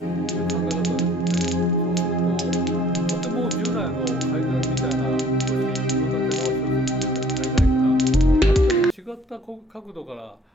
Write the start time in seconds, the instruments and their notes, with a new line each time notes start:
Already playing: ambient pad F3 C4 D#4 G#4
0.29 closed hi-hat
0.50 closed hi-hat
0.71 closed hi-hat
0.85 closed hi-hat
0.99 closed hi-hat
1.27 closed hi-hat
1.31 closed hi-hat
1.34 closed hi-hat
1.37 closed hi-hat
1.41 closed hi-hat
1.45 closed hi-hat
1.48 closed hi-hat
1.51 closed hi-hat
1.97 closed hi-hat
2.39 closed hi-hat
2.53 closed hi-hat
2.67 closed hi-hat
2.95 closed hi-hat
3.09 ambient pad C3 G4, closed hi-hat
3.23 closed hi-hat
3.51 closed hi-hat
3.65 closed hi-hat
4.07 closed hi-hat
4.21 closed hi-hat
4.63 closed hi-hat
4.77 closed hi-hat
4.91 closed hi-hat
5.19 closed hi-hat
5.40 closed hi-hat
5.47 closed hi-hat
5.75 closed hi-hat
5.89 closed hi-hat
6.32 closed hi-hat
6.34 closed hi-hat
6.36 closed hi-hat
6.38 closed hi-hat
6.41 closed hi-hat
6.43 closed hi-hat
6.46 closed hi-hat
6.88 closed hi-hat
7.02 closed hi-hat
7.16 closed hi-hat
7.23 closed hi-hat
7.30 closed hi-hat
7.37 closed hi-hat
7.44 closed hi-hat
7.58 analog synth bass F1, ambient pad G#3 D#4 F4, soft synth lead C4, kick, closed hi-hat
8.00 closed hi-hat
8.07 closed hi-hat
8.14 analog synth bass F1, soft synth lead D#4, closed hi-hat
8.21 closed hi-hat
8.42 analog synth bass G#1, soft synth lead G4, snare
8.56 kick, closed hi-hat
8.70 soft synth lead F4, finger snap, closed hi-hat
8.84 finger snap